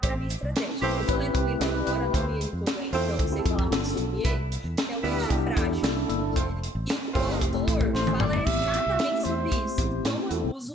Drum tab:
CC |----------------|----------------|----------------|----------------|
HH |x-x-x-o-x-x-x-x-|x-x-x-o-x-x-x-x-|x-x-x-o-x-x-x-x-|x-x-x-o-x-x-----|
SD |----oo------o---|----o-------o---|----oo------o---|----oo-o----o---|
T1 |----------------|----------------|----------------|-------------o--|
T2 |----------------|----------------|----------------|--------------o-|
FT |----------------|----------------|----------------|---------------o|
BD |o-------o-o-----|o-------o-oo----|o-------o-o-----|o-----o-o-oo----|

CC |x---------------|
HH |--x-x-x-x-x-x-x-|
SD |-o--o-------o---|
T1 |----------------|
T2 |----------------|
FT |----------------|
BD |o-------o-o-----|